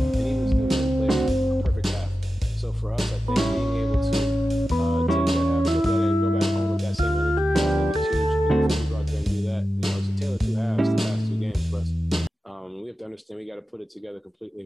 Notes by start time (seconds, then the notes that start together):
Already playing: C4
0.14 A1, kick, open hi-hat
0.52 kick
0.70 C#2, snare, closed hi-hat
1.09 D3 A3 C4 F#4, snare
1.27 F#1, kick, open hi-hat
1.66 kick
1.84 snare, closed hi-hat
2.22 open hi-hat
2.41 A1, kick, open hi-hat
2.98 snare, closed hi-hat
3.28 B3
3.36 G3 C#4 E4, snare, ride
3.56 A1
3.94 kick
4.12 snare, closed hi-hat
4.50 open hi-hat
4.69 E2 B3, kick, open hi-hat
5.08 G3 C#4 E4
5.27 snare, closed hi-hat
5.65 E4, snare, open hi-hat
5.84 G2 E4, kick, open hi-hat
6.41 snare, closed hi-hat
6.79 open hi-hat
6.98 D2 F4, kick, open hi-hat
7.37 G4
7.55 F3 B3 D4, snare, closed hi-hat
7.94 D2 A4, open hi-hat
8.12 D2, kick, open hi-hat
8.50 D3 A3 C4 F#4
8.69 snare, closed hi-hat
9.07 open hi-hat
9.26 G2, kick, open hi-hat
9.83 snare, closed hi-hat
10.21 open hi-hat
10.40 A2, kick, open hi-hat
10.78 G3 C#4 E4
10.98 snare, closed hi-hat
11.54 E2, kick, open hi-hat
12.11 snare, closed hi-hat